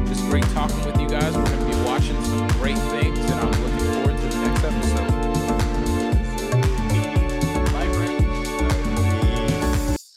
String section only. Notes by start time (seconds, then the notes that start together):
Already playing: G3 D4 F#5
0.69 F4
1.30 A#3
1.37 A5
6.12 D4
6.52 C#6